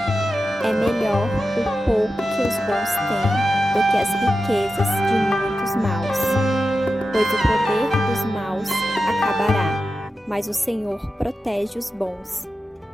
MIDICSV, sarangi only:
0, 0, Header, 1, 2, 480
1, 0, Start_track
1, 0, Tempo, 522193
1, 71, Time_signature, 3, 2, 24, 8
1, 9286, End_track
2, 0, Start_track
2, 0, Title_t, "Sarangi"
2, 0, Program_c, 0, 110
2, 76, Note_on_c, 0, 76, 88
2, 308, Note_on_c, 0, 74, 77
2, 322, Note_off_c, 0, 76, 0
2, 556, Note_on_c, 0, 72, 77
2, 570, Note_off_c, 0, 74, 0
2, 796, Note_on_c, 0, 74, 76
2, 810, Note_off_c, 0, 72, 0
2, 1038, Note_on_c, 0, 72, 69
2, 1051, Note_off_c, 0, 74, 0
2, 1287, Note_on_c, 0, 74, 76
2, 1301, Note_off_c, 0, 72, 0
2, 1600, Note_off_c, 0, 74, 0
2, 1600, Note_on_c, 0, 72, 76
2, 1767, Note_off_c, 0, 72, 0
2, 2014, Note_on_c, 0, 76, 80
2, 2458, Note_off_c, 0, 76, 0
2, 2493, Note_on_c, 0, 77, 85
2, 2972, Note_on_c, 0, 79, 100
2, 2986, Note_off_c, 0, 77, 0
2, 3452, Note_off_c, 0, 79, 0
2, 3459, Note_on_c, 0, 79, 93
2, 3870, Note_off_c, 0, 79, 0
2, 3870, Note_on_c, 0, 79, 62
2, 3941, Note_on_c, 0, 77, 79
2, 3955, Note_off_c, 0, 79, 0
2, 4418, Note_on_c, 0, 79, 83
2, 4432, Note_off_c, 0, 77, 0
2, 5135, Note_off_c, 0, 79, 0
2, 5541, Note_on_c, 0, 74, 73
2, 5596, Note_on_c, 0, 72, 95
2, 5610, Note_off_c, 0, 74, 0
2, 6321, Note_off_c, 0, 72, 0
2, 6569, Note_on_c, 0, 84, 88
2, 6802, Note_on_c, 0, 82, 79
2, 6816, Note_off_c, 0, 84, 0
2, 7033, Note_on_c, 0, 81, 75
2, 7046, Note_off_c, 0, 82, 0
2, 7260, Note_off_c, 0, 81, 0
2, 7266, Note_on_c, 0, 79, 75
2, 7496, Note_off_c, 0, 79, 0
2, 7990, Note_on_c, 0, 84, 88
2, 8230, Note_on_c, 0, 82, 82
2, 8244, Note_off_c, 0, 84, 0
2, 8477, Note_on_c, 0, 81, 85
2, 8491, Note_off_c, 0, 82, 0
2, 8712, Note_off_c, 0, 81, 0
2, 8718, Note_on_c, 0, 79, 73
2, 8937, Note_off_c, 0, 79, 0
2, 9286, End_track
0, 0, End_of_file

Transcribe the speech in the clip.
É melhor o pouco que os bons têm do que as riquezas de muitos maus, pois o poder dos maus acabará, mas o Senhor protege os bons.